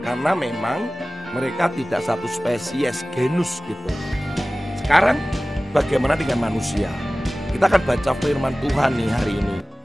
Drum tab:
CC |----------------|----------------|x---------------|----------------|
RD |----------------|----------------|----b---b---b---|b---b---b---b---|
SD |----------------|----------------|----o-------o---|---oo-------o---|
BD |----------------|----------------|o-o-----o---o-o-|o-o-----o---o-o-|

CC |----------------|
RD |b---b---b---b---|
SD |----o------oo---|
BD |o-o-----o---o-o-|